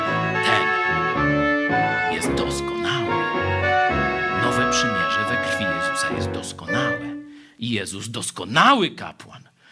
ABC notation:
X:1
M:4/4
L:1/16
Q:1/4=109
K:Bm
V:1 name="Bandoneon"
[ce]2 [Ac]6 [Ad]4 [fa]3 z | z6 [^Ac]4 [df]2 [ce]4- | [ce]12 z4 | d2 z12 z2 |]
V:2 name="Cello"
F8 D4 A4 | ^E8 F8 | B,4 C8- C2 z2 | D2 z12 z2 |]
V:3 name="Grand piano" clef=bass
[A,,,A,,E,A,CF]2 z4 [E,,,E,,E,A,CF]2 [D,,D,A,CF]2 z2 [A,,,A,,D,A,CF]2 z/2 ^A,,,/2 B,,,/2 =C,,/2 | [C,,C,^E,B,C^G]2 z4 [^G,,,^G,,E,B,CG]2 [F,,=E,F,^A,CF]2 z2 [C,,C,E,A,CF]2 z/2 G,,,/2 =A,,,/2 ^A,,,/2 | [B,,,B,,D,B,CF]2 z4 [F,,,F,,D,B,CF]2 z4 [F,,E,F,^A,CF]2 z2 | [B,,,CDB]2 z12 z2 |]
V:4 name="Double bass" clef=bass
A,,,2 z4 E,,,2 D,,2 z2 A,,,2 B,,,2 | C,,2 z4 ^G,,,2 F,,,2 z2 C,,2 A,,,2 | B,,,2 z4 F,,,2 z4 F,,,2 z2 | B,,,2 z12 z2 |]